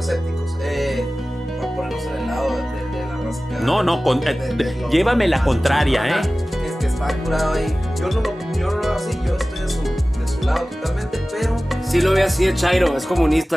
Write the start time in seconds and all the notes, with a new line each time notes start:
Already playing: E2 E3 B3 F#4 G#4 B4
0.75 B1 D#4 A#5
0.90 A#3
1.19 B3
1.48 D#4
1.62 F#4
1.91 A#4
2.20 A#3
2.48 B3
2.77 D#4
2.93 F#4
3.21 A#3
3.50 B3
3.78 D#4
3.93 F#4
4.22 A#4
4.50 A#3
4.79 A#4
5.08 A#3
5.22 D#4
5.36 E2 E3 F#4 G#4 C#5, kick, shaker
5.51 B3, shaker
5.66 shaker
5.80 E2 D#4, kick, claves, shaker
5.94 cross-stick, shaker
6.09 E4, shaker
6.23 E2 G#4, kick, shaker
6.38 shaker
6.52 E1 B4, shaker
6.67 shaker
6.81 B1 B3, kick, shaker
6.96 shaker
7.10 D#4, cross-stick, shaker
7.25 E1, shaker
7.39 E4, shaker
7.54 G#4, shaker
7.67 E2, kick, shaker
7.83 B3, shaker
7.96 shaker
8.11 E2 D#4, kick, claves, shaker
8.25 cross-stick, shaker
8.40 E4, cross-stick, shaker
8.54 E2 G#4, kick, shaker
8.69 shaker
8.83 E1 B4, shaker
8.98 shaker
9.12 B1 B3, kick, shaker
9.27 kick, shaker
9.40 D#4, cross-stick, shaker
9.56 E1, claves, shaker
9.70 E4, claves, shaker
9.85 G#4, shaker
9.98 B1 D#4 A#4, kick, shaker
10.14 A#3, shaker
10.27 shaker
10.42 B1 B3, kick, claves, shaker
10.56 cross-stick, shaker
10.71 D#4, shaker
10.85 B1 F#4, kick, shaker
11.01 shaker
11.13 F#1 A#4, shaker
11.29 shaker
11.42 F#1 A#3, kick, shaker
11.58 shaker
11.70 B3, cross-stick, shaker
11.86 F#1, shaker
12.00 D#4, shaker
12.15 F#4, shaker
12.29 B1, kick, shaker
12.44 A#3, shaker
12.58 shaker
12.73 B1 B3, kick, claves, shaker
12.86 cross-stick, shaker
13.02 D#4, cross-stick, shaker
13.15 B1 F#4, kick, shaker
13.31 shaker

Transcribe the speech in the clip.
escépticos. Eh, para ponernos en el lado de, de la rasca. No, no, con- de- eh, de lo llévame la contraria, Ajá, ¿eh? Que es que está curado ahí. Yo no lo, yo no lo veo así. Yo estoy de su, de su lado totalmente, pero. Sí lo ve así de Chairo, es comunista